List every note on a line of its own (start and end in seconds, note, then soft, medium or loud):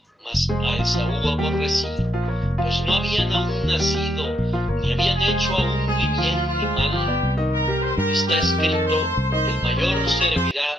0.34 0.76 F1 medium
0.49 0.74 G#3 medium
0.49 0.74 G#4 medium
0.49 0.74 C5 medium
0.79 1.21 A#1 medium
0.79 0.91 F3 medium
0.79 0.91 F4 medium
0.79 0.92 F5 medium
0.94 1.06 F3 medium
0.94 1.06 F4 medium
0.94 1.07 F5 medium
1.08 1.33 A#3 medium
1.08 1.33 A#4 medium
1.08 1.33 C#5 medium
1.24 1.93 D#2 medium
1.38 1.51 G3 medium
1.38 1.51 G4 medium
1.38 1.51 G5 medium
1.53 1.78 G3 medium
1.53 1.78 G4 medium
1.53 1.78 G5 medium
1.83 2.08 A#3 medium
1.83 2.08 A#4 medium
1.83 2.08 D#5 medium
1.98 2.40 A#1 medium
2.13 2.26 F3 medium
2.13 2.26 F4 medium
2.13 2.26 F5 medium
2.28 2.53 A#3 medium
2.28 2.53 A#4 medium
2.28 2.53 C#5 medium
2.43 3.13 F1 medium
2.58 2.83 F3 medium
2.58 2.83 F4 medium
2.58 2.83 F5 medium
2.88 3.13 G#3 medium
2.88 3.13 G#4 medium
2.88 3.13 C5 medium
3.18 3.60 A#1 medium
3.18 3.30 F3 medium
3.18 3.30 F4 medium
3.18 3.31 F5 medium
3.34 3.46 F3 medium
3.34 3.46 F4 medium
3.34 3.46 F5 medium
3.48 3.73 A#3 medium
3.48 3.73 A#4 medium
3.48 3.73 C#5 medium
3.63 4.33 D#2 medium
3.79 3.91 G3 medium
3.79 3.91 G4 medium
3.79 3.91 G5 medium
3.94 4.18 G3 medium
3.94 4.19 G4 medium
3.94 4.19 G5 medium
4.23 4.48 A#3 medium
4.23 4.48 A#4 medium
4.23 4.48 D#5 medium
4.38 4.66 A#1 medium
4.53 4.65 F3 medium
4.53 4.65 F4 medium
4.53 4.66 F5 medium
4.68 4.82 G1 medium
4.68 4.93 A#3 medium
4.68 4.93 A#4 medium
4.68 4.93 C#5 medium
4.83 5.52 F1 medium
4.98 5.11 F3 medium
4.98 5.10 F4 medium
4.98 5.11 F5 medium
5.14 5.41 G#4 medium
5.14 5.42 G#5 medium
5.28 5.52 G#3 medium
5.28 5.53 G#4 medium
5.28 5.53 C5 medium
5.44 5.51 C5 medium
5.44 5.51 C6 medium
5.58 6.00 C2 medium
5.58 5.82 G#3 medium
5.58 5.82 G#4 medium
5.58 5.86 A#4 medium
5.58 5.83 C5 medium
5.58 5.87 A#5 medium
5.87 6.12 G#3 medium
5.87 6.30 G#4 medium
5.87 6.13 G#4 medium
5.87 6.12 C5 medium
5.87 6.30 G#5 medium
6.02 6.72 D2 medium
6.18 6.30 F3 medium
6.18 6.30 F4 medium
6.18 6.30 F5 medium
6.32 6.57 F3 medium
6.32 6.46 F4 medium
6.32 6.57 F4 medium
6.32 6.57 F5 medium
6.32 6.47 F5 medium
6.48 6.90 F4 medium
6.48 6.90 F5 medium
6.62 6.87 G#3 medium
6.62 6.87 G#4 medium
6.62 6.87 C5 medium
6.78 7.20 G1 loud
6.92 7.05 F3 medium
6.92 7.05 F4 medium
6.92 7.34 G4 medium
6.92 7.05 F5 medium
6.92 7.36 G5 medium
7.07 7.32 B3 medium
7.07 7.32 B4 medium
7.07 7.32 D5 medium
7.23 7.92 C2 medium
7.37 7.62 D#3 medium
7.37 7.62 D#4 medium
7.37 7.62 D#5 medium
7.52 7.80 A#4 medium
7.52 7.81 A#5 medium
7.67 7.92 G3 medium
7.67 7.92 G4 medium
7.67 7.92 A#4 medium
7.82 7.97 C5 loud
7.82 7.99 C6 medium
7.96 8.39 G2 medium
7.96 8.23 G3 medium
7.96 8.23 G4 medium
7.96 8.25 A#4 medium
7.96 8.23 A#4 medium
7.96 8.26 A#5 medium
8.26 8.53 G3 medium
8.26 8.68 G4 loud
8.26 8.53 G4 medium
8.26 8.53 A#4 medium
8.26 8.70 G5 medium
8.42 9.12 F2 medium
8.58 8.70 D#3 medium
8.58 8.70 D#4 medium
8.58 8.70 D#5 medium
8.71 8.97 D#3 medium
8.71 8.97 D#4 medium
8.71 8.86 A4 medium
8.71 8.97 D#5 medium
8.71 8.87 A5 medium
8.86 9.28 C5 loud
8.86 9.29 C6 medium
9.02 9.27 A3 medium
9.02 9.27 A4 medium
9.02 9.27 C5 medium
9.17 9.59 C2 medium
9.31 9.44 D#3 medium
9.31 9.44 D#4 medium
9.31 9.73 C5 loud
9.31 9.45 D#5 medium
9.31 9.74 C6 medium
9.47 9.72 A3 medium
9.47 9.72 A4 medium
9.47 9.72 C5 medium
9.62 10.32 A#1 medium
9.76 10.01 C#3 medium
9.76 10.01 C#4 medium
9.76 10.02 C#5 medium
9.91 10.19 A#4 medium
9.91 10.20 A#5 medium
10.06 10.31 F3 medium
10.06 10.31 F4 medium
10.06 10.31 G#4 medium
10.20 10.27 C#5 medium
10.20 10.28 C#6 medium
10.35 10.51 F2 medium
10.35 10.51 F3 medium
10.35 10.51 F4 medium
10.35 10.51 G#4 medium
10.35 10.51 C5 medium
10.35 10.51 C6 medium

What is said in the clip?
mas a Esaú aborrecí, pues no habían aún nacido, ni habían hecho aún ni bien ni mal. Está escrito, el mayor servirá